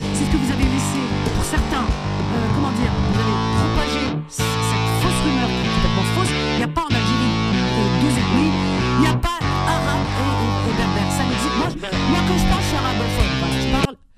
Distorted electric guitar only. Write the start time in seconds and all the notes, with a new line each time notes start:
Already playing: G2 D3 G3
0.60 G2 D3 G3
3.13 A2
3.75 D3
4.07 muted distorted electric guitar stroke
4.39 A2
5.01 B2
5.63 A2
6.27 D3
6.59 muted distorted electric guitar stroke
6.90 A2
7.53 B2
8.16 F#2
8.77 B2
9.09 muted distorted electric guitar stroke
9.41 F#2
10.03 G2
10.67 F#2
11.30 B2
11.62 muted distorted electric guitar stroke
11.92 F#2
12.56 G2
13.19 C3
13.82 E3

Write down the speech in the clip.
C'est ce que vous avez laissé, pour certains, euh, comment dire, vous avez propagé cette fausse rumeur qui est complètement fausse. Il n'y a pas en Algérie euh, deux ethnies. Il n'y a pas arabe et, et, berbère. Ça n'existe. Moi, ben, moi, quand je parle, je suis arabophone. Voilà, je parle.